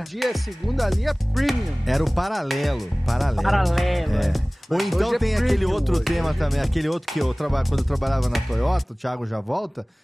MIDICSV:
0, 0, Header, 1, 3, 480
1, 0, Start_track
1, 0, Tempo, 571429
1, 1734, Time_signature, 4, 2, 24, 8
1, 7426, End_track
2, 0, Start_track
2, 0, Title_t, "Fretless electric bass"
2, 0, Program_c, 0, 35
2, 533, Note_on_c, 0, 28, 86
2, 963, Note_off_c, 0, 28, 0
2, 1009, Note_on_c, 0, 32, 77
2, 1188, Note_off_c, 0, 32, 0
2, 1254, Note_on_c, 0, 28, 83
2, 1683, Note_off_c, 0, 28, 0
2, 1735, Note_on_c, 0, 28, 96
2, 1829, Note_off_c, 0, 28, 0
2, 2450, Note_on_c, 0, 28, 87
2, 2934, Note_off_c, 0, 28, 0
2, 2934, Note_on_c, 0, 35, 82
2, 3363, Note_off_c, 0, 35, 0
2, 3412, Note_on_c, 0, 28, 93
2, 3507, Note_off_c, 0, 28, 0
2, 3548, Note_on_c, 0, 38, 81
2, 3622, Note_off_c, 0, 38, 0
2, 3656, Note_on_c, 0, 28, 97
2, 3749, Note_off_c, 0, 28, 0
2, 4375, Note_on_c, 0, 28, 90
2, 4804, Note_off_c, 0, 28, 0
2, 4856, Note_on_c, 0, 32, 70
2, 5032, Note_off_c, 0, 32, 0
2, 5097, Note_on_c, 0, 28, 80
2, 5525, Note_off_c, 0, 28, 0
2, 5578, Note_on_c, 0, 28, 102
2, 5670, Note_off_c, 0, 28, 0
2, 6295, Note_on_c, 0, 28, 92
2, 6724, Note_off_c, 0, 28, 0
2, 6775, Note_on_c, 0, 32, 78
2, 6951, Note_off_c, 0, 32, 0
2, 7016, Note_on_c, 0, 35, 80
2, 7426, Note_off_c, 0, 35, 0
2, 7426, End_track
3, 0, Start_track
3, 0, Title_t, "Drums"
3, 50, Note_on_c, 9, 42, 53
3, 134, Note_off_c, 9, 42, 0
3, 185, Note_on_c, 9, 26, 79
3, 185, Note_on_c, 9, 42, 40
3, 192, Note_on_c, 9, 69, 69
3, 269, Note_off_c, 9, 26, 0
3, 269, Note_off_c, 9, 42, 0
3, 276, Note_off_c, 9, 69, 0
3, 292, Note_on_c, 9, 42, 55
3, 294, Note_on_c, 9, 36, 112
3, 300, Note_on_c, 9, 69, 55
3, 376, Note_off_c, 9, 42, 0
3, 378, Note_off_c, 9, 36, 0
3, 384, Note_off_c, 9, 69, 0
3, 434, Note_on_c, 9, 69, 37
3, 518, Note_off_c, 9, 69, 0
3, 668, Note_on_c, 9, 42, 43
3, 676, Note_on_c, 9, 69, 71
3, 752, Note_off_c, 9, 42, 0
3, 760, Note_off_c, 9, 69, 0
3, 773, Note_on_c, 9, 42, 58
3, 775, Note_on_c, 9, 36, 115
3, 781, Note_on_c, 9, 69, 61
3, 857, Note_off_c, 9, 42, 0
3, 859, Note_off_c, 9, 36, 0
3, 865, Note_off_c, 9, 69, 0
3, 913, Note_on_c, 9, 69, 37
3, 997, Note_off_c, 9, 69, 0
3, 1013, Note_on_c, 9, 42, 32
3, 1097, Note_off_c, 9, 42, 0
3, 1148, Note_on_c, 9, 42, 44
3, 1155, Note_on_c, 9, 69, 71
3, 1232, Note_off_c, 9, 42, 0
3, 1239, Note_off_c, 9, 69, 0
3, 1250, Note_on_c, 9, 26, 79
3, 1250, Note_on_c, 9, 42, 54
3, 1255, Note_on_c, 9, 36, 114
3, 1258, Note_on_c, 9, 69, 58
3, 1334, Note_off_c, 9, 26, 0
3, 1334, Note_off_c, 9, 42, 0
3, 1339, Note_off_c, 9, 36, 0
3, 1342, Note_off_c, 9, 69, 0
3, 1393, Note_on_c, 9, 69, 34
3, 1477, Note_off_c, 9, 69, 0
3, 1629, Note_on_c, 9, 42, 45
3, 1637, Note_on_c, 9, 69, 72
3, 1713, Note_off_c, 9, 42, 0
3, 1721, Note_off_c, 9, 69, 0
3, 1735, Note_on_c, 9, 36, 100
3, 1737, Note_on_c, 9, 42, 51
3, 1744, Note_on_c, 9, 69, 54
3, 1819, Note_off_c, 9, 36, 0
3, 1821, Note_off_c, 9, 42, 0
3, 1828, Note_off_c, 9, 69, 0
3, 1878, Note_on_c, 9, 69, 34
3, 1962, Note_off_c, 9, 69, 0
3, 1975, Note_on_c, 9, 42, 51
3, 2059, Note_off_c, 9, 42, 0
3, 2106, Note_on_c, 9, 26, 75
3, 2106, Note_on_c, 9, 42, 43
3, 2114, Note_on_c, 9, 69, 67
3, 2190, Note_off_c, 9, 26, 0
3, 2190, Note_off_c, 9, 42, 0
3, 2198, Note_off_c, 9, 69, 0
3, 2214, Note_on_c, 9, 42, 53
3, 2215, Note_on_c, 9, 36, 106
3, 2222, Note_on_c, 9, 69, 54
3, 2298, Note_off_c, 9, 42, 0
3, 2299, Note_off_c, 9, 36, 0
3, 2306, Note_off_c, 9, 69, 0
3, 2349, Note_on_c, 9, 42, 30
3, 2356, Note_on_c, 9, 69, 38
3, 2433, Note_off_c, 9, 42, 0
3, 2440, Note_off_c, 9, 69, 0
3, 2590, Note_on_c, 9, 42, 44
3, 2597, Note_on_c, 9, 69, 71
3, 2674, Note_off_c, 9, 42, 0
3, 2681, Note_off_c, 9, 69, 0
3, 2693, Note_on_c, 9, 42, 52
3, 2696, Note_on_c, 9, 36, 120
3, 2700, Note_on_c, 9, 69, 63
3, 2777, Note_off_c, 9, 42, 0
3, 2780, Note_off_c, 9, 36, 0
3, 2784, Note_off_c, 9, 69, 0
3, 2835, Note_on_c, 9, 69, 33
3, 2919, Note_off_c, 9, 69, 0
3, 2935, Note_on_c, 9, 42, 28
3, 3019, Note_off_c, 9, 42, 0
3, 3070, Note_on_c, 9, 42, 44
3, 3078, Note_on_c, 9, 69, 72
3, 3154, Note_off_c, 9, 42, 0
3, 3162, Note_off_c, 9, 69, 0
3, 3174, Note_on_c, 9, 26, 77
3, 3174, Note_on_c, 9, 42, 51
3, 3176, Note_on_c, 9, 36, 103
3, 3181, Note_on_c, 9, 69, 59
3, 3258, Note_off_c, 9, 26, 0
3, 3258, Note_off_c, 9, 42, 0
3, 3260, Note_off_c, 9, 36, 0
3, 3265, Note_off_c, 9, 69, 0
3, 3316, Note_on_c, 9, 69, 37
3, 3400, Note_off_c, 9, 69, 0
3, 3548, Note_on_c, 9, 42, 42
3, 3555, Note_on_c, 9, 69, 65
3, 3632, Note_off_c, 9, 42, 0
3, 3639, Note_off_c, 9, 69, 0
3, 3652, Note_on_c, 9, 42, 50
3, 3656, Note_on_c, 9, 36, 108
3, 3660, Note_on_c, 9, 69, 56
3, 3736, Note_off_c, 9, 42, 0
3, 3740, Note_off_c, 9, 36, 0
3, 3744, Note_off_c, 9, 69, 0
3, 3795, Note_on_c, 9, 69, 36
3, 3879, Note_off_c, 9, 69, 0
3, 3891, Note_on_c, 9, 42, 51
3, 3975, Note_off_c, 9, 42, 0
3, 4029, Note_on_c, 9, 26, 74
3, 4029, Note_on_c, 9, 42, 39
3, 4037, Note_on_c, 9, 69, 67
3, 4113, Note_off_c, 9, 26, 0
3, 4113, Note_off_c, 9, 42, 0
3, 4121, Note_off_c, 9, 69, 0
3, 4133, Note_on_c, 9, 42, 52
3, 4137, Note_on_c, 9, 36, 110
3, 4140, Note_on_c, 9, 69, 52
3, 4217, Note_off_c, 9, 42, 0
3, 4221, Note_off_c, 9, 36, 0
3, 4224, Note_off_c, 9, 69, 0
3, 4271, Note_on_c, 9, 69, 36
3, 4355, Note_off_c, 9, 69, 0
3, 4507, Note_on_c, 9, 42, 44
3, 4514, Note_on_c, 9, 69, 65
3, 4591, Note_off_c, 9, 42, 0
3, 4598, Note_off_c, 9, 69, 0
3, 4613, Note_on_c, 9, 42, 56
3, 4617, Note_on_c, 9, 36, 115
3, 4621, Note_on_c, 9, 69, 55
3, 4697, Note_off_c, 9, 42, 0
3, 4701, Note_off_c, 9, 36, 0
3, 4705, Note_off_c, 9, 69, 0
3, 4761, Note_on_c, 9, 69, 33
3, 4845, Note_off_c, 9, 69, 0
3, 4856, Note_on_c, 9, 42, 30
3, 4940, Note_off_c, 9, 42, 0
3, 4991, Note_on_c, 9, 42, 42
3, 4999, Note_on_c, 9, 69, 72
3, 5075, Note_off_c, 9, 42, 0
3, 5083, Note_off_c, 9, 69, 0
3, 5096, Note_on_c, 9, 26, 79
3, 5096, Note_on_c, 9, 42, 56
3, 5098, Note_on_c, 9, 36, 102
3, 5103, Note_on_c, 9, 69, 54
3, 5180, Note_off_c, 9, 26, 0
3, 5180, Note_off_c, 9, 42, 0
3, 5182, Note_off_c, 9, 36, 0
3, 5187, Note_off_c, 9, 69, 0
3, 5239, Note_on_c, 9, 69, 34
3, 5323, Note_off_c, 9, 69, 0
3, 5467, Note_on_c, 9, 42, 42
3, 5475, Note_on_c, 9, 69, 68
3, 5551, Note_off_c, 9, 42, 0
3, 5559, Note_off_c, 9, 69, 0
3, 5576, Note_on_c, 9, 42, 57
3, 5578, Note_on_c, 9, 36, 103
3, 5584, Note_on_c, 9, 69, 52
3, 5660, Note_off_c, 9, 42, 0
3, 5662, Note_off_c, 9, 36, 0
3, 5668, Note_off_c, 9, 69, 0
3, 5717, Note_on_c, 9, 69, 33
3, 5801, Note_off_c, 9, 69, 0
3, 5815, Note_on_c, 9, 42, 51
3, 5899, Note_off_c, 9, 42, 0
3, 5948, Note_on_c, 9, 26, 68
3, 5948, Note_on_c, 9, 42, 45
3, 5956, Note_on_c, 9, 69, 59
3, 6032, Note_off_c, 9, 26, 0
3, 6032, Note_off_c, 9, 42, 0
3, 6040, Note_off_c, 9, 69, 0
3, 6057, Note_on_c, 9, 42, 53
3, 6058, Note_on_c, 9, 36, 101
3, 6064, Note_on_c, 9, 69, 53
3, 6141, Note_off_c, 9, 42, 0
3, 6142, Note_off_c, 9, 36, 0
3, 6148, Note_off_c, 9, 69, 0
3, 6200, Note_on_c, 9, 69, 31
3, 6284, Note_off_c, 9, 69, 0
3, 6429, Note_on_c, 9, 42, 43
3, 6437, Note_on_c, 9, 69, 66
3, 6513, Note_off_c, 9, 42, 0
3, 6521, Note_off_c, 9, 69, 0
3, 6536, Note_on_c, 9, 42, 54
3, 6537, Note_on_c, 9, 36, 109
3, 6543, Note_on_c, 9, 69, 56
3, 6620, Note_off_c, 9, 42, 0
3, 6621, Note_off_c, 9, 36, 0
3, 6627, Note_off_c, 9, 69, 0
3, 6680, Note_on_c, 9, 69, 32
3, 6764, Note_off_c, 9, 69, 0
3, 6776, Note_on_c, 9, 42, 32
3, 6860, Note_off_c, 9, 42, 0
3, 6908, Note_on_c, 9, 42, 47
3, 6916, Note_on_c, 9, 69, 71
3, 6992, Note_off_c, 9, 42, 0
3, 7000, Note_off_c, 9, 69, 0
3, 7014, Note_on_c, 9, 26, 72
3, 7014, Note_on_c, 9, 42, 56
3, 7018, Note_on_c, 9, 36, 98
3, 7022, Note_on_c, 9, 69, 57
3, 7098, Note_off_c, 9, 26, 0
3, 7098, Note_off_c, 9, 42, 0
3, 7102, Note_off_c, 9, 36, 0
3, 7106, Note_off_c, 9, 69, 0
3, 7155, Note_on_c, 9, 69, 33
3, 7239, Note_off_c, 9, 69, 0
3, 7386, Note_on_c, 9, 42, 42
3, 7393, Note_on_c, 9, 69, 66
3, 7426, Note_off_c, 9, 42, 0
3, 7426, Note_off_c, 9, 69, 0
3, 7426, End_track
0, 0, End_of_file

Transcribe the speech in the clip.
em dia é segunda linha premium. Era o paralelo, paralelo. Paralelo. É. Ou então é tem aquele outro hoje, tema hoje também, é... aquele outro que eu trabalho quando eu trabalhava na Toyota, o Thiago já volta,